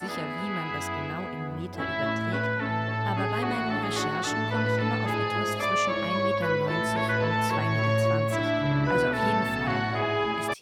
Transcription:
0.05 0.37 E2 medium
0.05 0.62 B3 soft
0.05 1.72 E4 soft
0.05 1.47 G#4 medium
0.05 1.73 B4 soft
0.09 0.35 E2 soft
0.09 1.55 B3 medium
0.09 1.58 E4 soft
0.09 1.58 B5 medium
0.37 0.45 G#2 soft
0.37 0.63 G#2 soft
0.65 0.93 F#2 soft
0.65 0.91 F#2 soft
0.93 1.22 G#2 soft
0.93 1.19 G#2 soft
1.21 1.49 E2 soft
1.21 1.47 E2 soft
1.50 1.78 F#2 soft
1.50 1.75 F#2 soft
1.73 3.36 C#4 soft
1.73 3.37 E4 soft
1.73 3.38 A4 medium
1.73 2.29 E5 medium
1.77 2.51 A1 medium
1.77 2.48 A2 medium
1.77 2.51 A2 medium
1.77 1.85 C#4 medium
1.77 2.29 E4 medium
2.05 2.13 C#4 medium
2.32 2.40 C#4 medium
2.32 2.62 B4 medium
2.32 2.60 B4 medium
2.32 2.41 B5 medium
2.60 3.33 A1 medium
2.60 3.30 A2 medium
2.60 3.33 A2 medium
2.60 2.69 C#4 medium
2.60 3.18 A4 medium
2.60 3.14 A4 medium
2.60 3.14 A5 medium
2.87 2.95 C#4 medium
3.15 3.23 C#4 medium
3.15 3.42 G#4 medium
3.15 3.45 G#4 medium
3.15 3.43 G#5 medium
3.38 5.00 B3 soft
3.38 5.01 F#4 medium
3.42 4.15 A1 medium
3.42 4.12 A2 medium
3.42 4.15 A2 medium
3.42 3.50 D4 medium
3.42 3.69 F#4 medium
3.42 3.70 F#4 medium
3.42 3.69 F#5 medium
3.69 3.77 D4 medium
3.69 3.84 A4 medium
3.69 3.83 A5 medium
3.83 3.98 G#4 medium
3.83 3.97 G#4 medium
3.83 3.97 G#5 medium
3.96 4.05 D4 medium
3.96 4.26 F#4 medium
3.96 4.24 F#4 medium
3.96 4.23 F#5 medium
4.23 4.96 A1 medium
4.23 4.94 A2 medium
4.23 4.97 A2 medium
4.23 4.33 D4 medium
4.23 4.51 A4 medium
4.23 4.51 A5 loud
4.51 4.60 D4 medium
4.51 4.80 B4 medium
4.51 4.79 B4 medium
4.51 4.79 B5 loud
4.78 4.87 D4 medium
4.78 5.05 A4 medium
4.78 5.06 A5 medium
5.02 6.63 B3 medium
5.02 6.63 D4 medium
5.02 6.64 E4 medium
5.02 5.62 G#4 medium
5.02 5.60 G#5 loud
5.06 5.78 G#1 medium
5.06 5.75 G#2 medium
5.06 5.78 G#2 medium
5.06 5.15 E4 medium
5.06 5.61 G#4 medium
5.34 5.42 E4 medium
5.60 5.68 E4 medium
5.60 5.88 D5 medium
5.60 5.68 D6 loud
5.87 6.59 G#1 medium
5.87 6.59 G#2 medium
5.87 6.57 G#2 medium
5.87 5.95 E4 medium
5.87 6.41 C#5 medium
5.87 6.42 C#5 medium
5.87 6.40 C#6 loud
6.14 6.22 E4 medium
6.41 6.49 E4 medium
6.41 6.54 B4 medium
6.41 6.69 B4 medium
6.41 6.69 B5 loud
6.64 8.26 A3 medium
6.64 8.26 C#4 medium
6.64 8.27 E4 medium
6.64 6.76 E4 medium
6.68 7.41 A1 medium
6.68 7.41 A2 medium
6.68 7.39 A2 medium
6.68 6.98 A4 medium
6.68 6.96 A4 medium
6.68 6.76 A5 loud
6.96 7.04 E4 medium
6.96 7.08 C#5 loud
6.96 7.10 C#5 medium
6.96 7.09 C#6 loud
7.09 7.15 B4 medium
7.09 7.24 B4 medium
7.09 7.23 B5 loud
7.22 7.30 E4 medium
7.22 7.52 A4 medium
7.22 7.51 A4 medium
7.22 7.50 A5 loud
7.49 8.22 A1 medium
7.49 8.22 A2 medium
7.49 8.20 A2 medium
7.49 7.57 E4 medium
7.49 8.04 C#5 loud
7.49 8.32 C#5 loud
7.49 8.32 C#6 loud
7.77 7.85 E4 medium
8.04 8.12 E4 medium
8.28 8.39 A1 medium
8.28 8.40 A2 medium
8.28 9.08 G#3 medium
8.28 9.09 D4 medium
8.28 9.10 E4 medium
8.28 8.84 E5 loud
8.32 8.56 A2 medium
8.32 8.82 E4 medium
8.32 8.86 E4 medium
8.58 8.85 C#2 medium
8.58 8.85 C#3 medium
8.58 8.84 C#3 medium
8.85 9.13 B1 medium
8.85 9.10 B2 medium
8.85 9.13 B2 medium
8.85 9.15 B4 medium
8.85 9.13 B4 medium
8.85 8.93 B5 loud
9.09 9.39 A1 medium
9.09 9.40 A2 medium
9.09 9.89 A3 medium
9.09 9.90 C#4 medium
9.09 9.92 C#4 medium
9.09 9.91 E4 medium
9.09 9.66 A4 medium
9.09 9.69 A4 medium
9.09 9.65 A5 loud
9.14 9.38 A2 medium
9.40 9.67 B1 medium
9.40 9.65 B2 medium
9.40 9.67 B2 medium
9.66 9.94 A1 medium
9.66 9.91 A2 medium
9.66 9.94 A2 medium
9.66 9.94 F#4 medium
9.66 9.76 F#4 medium
9.66 9.93 F#5 loud
9.90 10.02 G#1 medium
9.90 10.54 B3 medium
9.90 10.54 D4 medium
9.90 10.54 E4 medium
9.94 10.02 G#2 medium
9.94 10.18 G#2 medium
9.94 10.47 G#4 medium
9.94 10.48 G#4 medium
9.94 10.48 G#5 loud
10.20 10.28 A1 medium
10.20 10.29 A2 medium
10.48 10.54 B1 medium
10.48 10.54 B2 medium
10.48 10.54 D5 medium
10.48 10.54 D6 loud

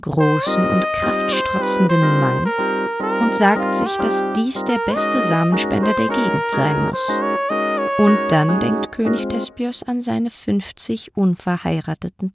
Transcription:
0.20 0.49 C5 medium
0.46 0.84 G3 medium
0.46 0.84 C4 medium
0.46 0.84 D#4 medium
0.46 0.84 F4 medium
0.46 0.85 A#4 medium
0.46 1.34 D#5 medium
1.02 1.40 G3 medium
1.02 1.40 C4 medium
1.02 1.40 D#4 medium
1.02 1.41 F4 medium
1.02 1.41 G4 medium
1.33 1.64 C5 medium
1.58 1.86 G3 medium
1.58 1.86 C4 medium
1.58 1.87 D#4 medium
1.58 1.87 F4 medium
1.58 1.87 G4 medium
1.62 1.89 B4 medium
1.89 2.41 C5 medium
2.01 2.38 G3 medium
2.01 2.38 C4 medium
2.01 2.39 D#4 medium
2.01 2.39 F4 medium
2.01 2.39 A#4 medium
2.46 2.97 A#4 medium
2.58 2.86 G3 medium
2.58 2.86 C4 medium
2.58 2.87 D#4 medium
2.58 2.87 F4 medium
2.58 2.87 G4 medium
2.99 3.37 G3 medium
2.99 3.38 C4 medium
2.99 3.38 D#4 medium
2.99 3.38 F4 medium
2.99 3.38 A#4 medium
2.99 3.54 A#4 medium
3.55 3.83 G3 medium
3.55 3.84 C4 medium
3.55 3.84 D#4 medium
3.55 3.84 F4 medium
3.55 3.88 F4 medium
3.55 3.84 A#4 medium
3.86 4.42 G4 medium
3.99 4.35 G3 medium
3.99 4.35 C4 medium
3.99 4.36 D#4 medium
3.99 4.36 F4 medium
3.99 4.36 G4 medium
4.55 4.68 G3 medium
4.55 4.69 C4 medium
4.55 4.69 D#4 medium
4.55 4.69 F4 medium
4.55 4.69 A#4 medium
4.68 4.97 A#4 medium
4.95 5.34 G#3 medium
4.95 5.34 C#4 medium
4.95 5.34 D#4 medium
4.95 5.34 F#4 medium
4.95 5.35 A#4 medium
4.95 5.52 D#5 loud
5.52 5.90 G#3 medium
5.52 5.90 C#4 medium
5.52 5.90 D#4 medium
5.52 5.91 F#4 medium
5.52 5.91 A#4 medium
5.82 6.08 C5 medium
6.08 6.36 G#3 medium
6.08 6.37 C#4 medium
6.08 6.37 D#4 medium
6.08 6.37 F#4 medium
6.08 6.90 A#4 medium
6.08 6.37 C#5 medium
6.52 6.88 G#3 medium
6.52 6.88 C#4 medium
6.52 6.88 D#4 medium
6.52 6.89 F#4 medium
6.52 6.89 G#4 medium
6.93 7.23 C5 medium
7.08 7.36 G#3 medium
7.08 7.36 C#4 medium
7.08 7.36 D#4 medium
7.08 7.36 F#4 medium
7.08 7.36 A#4 medium
7.22 7.51 C#5 medium
7.50 7.87 G#3 medium
7.50 7.87 C#4 medium
7.50 7.87 D#4 medium
7.50 7.88 F#4 medium
7.50 7.88 A#4 medium
7.50 7.80 D#5 medium
7.78 8.62 C#5 medium
8.06 8.33 G#3 medium
8.06 8.33 C#4 medium
8.06 8.33 D#4 medium
8.06 8.34 F#4 medium
8.06 8.34 A#4 medium
8.48 8.84 G#3 medium
8.48 8.85 C#4 medium
8.48 8.85 D#4 medium
8.48 8.85 F#4 medium
8.48 8.85 G#4 medium
9.05 9.17 G#3 medium
9.05 9.18 C#4 medium
9.05 9.18 D#4 medium
9.05 9.18 F#4 medium
9.05 9.19 A#4 medium
9.18 9.44 G#3 medium
9.18 9.44 C4 medium
9.18 9.44 F4 medium

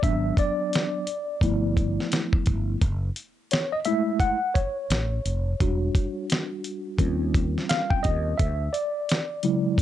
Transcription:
0.02 0.30 G#1 loud
0.02 1.03 F#3 soft
0.02 1.03 B3 soft
0.02 1.04 D4 medium
0.02 0.39 E5 medium
0.02 kick loud
0.02 closed hi-hat medium
0.37 2.09 D5 medium
0.37 kick loud
0.37 closed hi-hat medium
0.73 snare loud
0.73 closed hi-hat medium
1.07 closed hi-hat medium
1.41 1.97 G1 loud
1.41 2.78 F3 medium
1.41 2.78 A3 medium
1.41 2.78 B3 soft
1.41 2.78 E4 medium
1.41 kick medium
1.41 closed hi-hat medium
1.77 kick medium
1.77 closed hi-hat medium
2.00 snare soft
2.12 snare loud
2.12 closed hi-hat medium
2.33 kick medium
2.46 2.75 G1 medium
2.46 kick medium
2.46 closed hi-hat medium
2.81 3.09 F#1 loud
2.81 kick loud
2.81 closed hi-hat medium
3.16 closed hi-hat medium
3.51 3.71 C#5 medium
3.51 snare loud
3.51 closed hi-hat medium
3.72 3.79 D#5 medium
3.85 4.35 G#3 medium
3.85 4.36 A3 soft
3.85 4.36 E4 medium
3.85 4.18 E5 medium
3.85 closed hi-hat medium
4.20 4.57 F#5 loud
4.20 kick medium
4.20 closed hi-hat medium
4.54 6.26 C#5 medium
4.54 kick medium
4.54 closed hi-hat medium
4.90 5.18 A1 medium
4.90 snare loud
4.90 closed hi-hat loud
5.25 5.53 F1 medium
5.25 closed hi-hat medium
5.60 5.88 E1 medium
5.60 6.96 G3 medium
5.60 6.96 D4 soft
5.60 6.97 F#4 medium
5.60 kick loud
5.60 closed hi-hat medium
5.95 kick medium
5.95 closed hi-hat medium
6.30 snare loud
6.30 closed hi-hat medium
6.64 closed hi-hat medium
6.99 7.54 D#2 loud
6.99 8.35 G3 medium
6.99 8.36 C4 soft
6.99 8.36 C#4 medium
6.99 8.36 F4 medium
6.99 kick medium
6.99 closed hi-hat medium
7.34 kick medium
7.34 closed hi-hat medium
7.58 snare soft
7.69 7.92 F5 loud
7.69 snare loud
7.69 closed hi-hat loud
7.90 8.05 G5 loud
7.90 kick medium
8.03 8.32 D#2 medium
8.03 8.36 D#5 medium
8.03 kick medium
8.03 closed hi-hat medium
8.38 8.67 D2 loud
8.38 8.75 E5 medium
8.38 kick loud
8.38 closed hi-hat medium
8.73 9.82 D5 medium
8.73 closed hi-hat medium
9.09 snare loud
9.09 closed hi-hat medium
9.43 9.82 C#3 medium
9.43 9.82 F#3 medium
9.43 9.82 G#3 medium
9.43 9.82 E4 medium
9.43 closed hi-hat medium
9.78 kick medium
9.78 closed hi-hat medium

